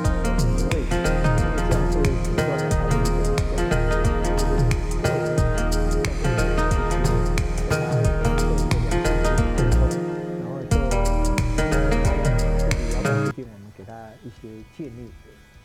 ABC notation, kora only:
X:1
M:4/4
L:1/16
Q:"Swing 16ths" 1/4=90
K:Ebmix
V:1 name="Kora" clef=bass
E B,4 F, E, E B, F,4 z E,2 | E B,4 F, E, E B, F,4 z E,2 | E B,4 F, E, E B, F,4 z E,2 | E B,4 F, E, E B, F, z6 |
B, G,4 E, D, B, G, E,4 z D,2 |]